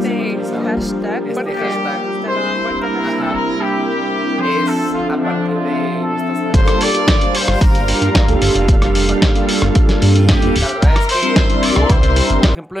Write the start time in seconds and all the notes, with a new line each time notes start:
Already playing: F3 G3 A#3 D4 F4 A#4
1.45 G4
2.25 C3 G3 A#3 C4 D4 E4 A#4 C5
2.79 A#4
3.20 A4
3.33 A#4
3.59 G4
4.38 D3 F3 C4 D4 A4 C5 E5
4.66 A4
4.93 F4
5.21 D4
5.47 F4
6.00 A4
6.53 G1 G3 A#3 D4 F4 G4 A4 C5 F5, kick, closed hi-hat
6.68 cross-stick, closed hi-hat
6.81 D5, open hi-hat
6.93 G3 A#3 D4 F4 A4, closed hi-hat
7.08 kick, snare, closed hi-hat
7.20 G3 A#3 D4 F4 C5, closed hi-hat
7.35 C5, open hi-hat
7.48 G1, cross-stick, closed hi-hat
7.61 G1 A#4, kick, closed hi-hat
7.75 closed hi-hat
7.87 G3 A#3 D4 F4 A#4, open hi-hat
8.01 G2, closed hi-hat
8.15 kick, snare, closed hi-hat
8.27 D2 G3 A#3 D4 F4 A4, closed hi-hat
8.41 G1, open hi-hat
8.55 F1, closed hi-hat
8.68 kick, closed hi-hat
8.82 cross-stick, closed hi-hat
8.95 open hi-hat
9.08 G3 A#3 D4 F4 A4, closed hi-hat
9.22 kick, snare, closed hi-hat
9.34 G3 A#3 D4 F4 A4, closed hi-hat
9.49 open hi-hat
9.62 G1, cross-stick, closed hi-hat
9.75 kick, closed hi-hat
9.89 snare, closed hi-hat
10.02 G2, open hi-hat
10.16 closed hi-hat
10.29 G4, kick, snare, closed hi-hat
10.42 F1 G3 A#3 D4 F4 A4, closed hi-hat
10.56 D1, open hi-hat
10.69 closed hi-hat
10.82 C2 A#4 E5 C6, kick, closed hi-hat
10.96 cross-stick, closed hi-hat
11.09 C5, open hi-hat
11.22 G3 C4 D4 E4 A#4, closed hi-hat
11.36 kick, snare, closed hi-hat
11.48 G3 C4 D4 E4 D5, closed hi-hat
11.63 D5, open hi-hat
11.76 C2, cross-stick, closed hi-hat
11.89 C2 C5, kick, closed hi-hat
12.03 closed hi-hat
12.16 G3 C4 D4 E4 A#4, open hi-hat
12.30 G1, closed hi-hat
12.43 kick, snare, closed hi-hat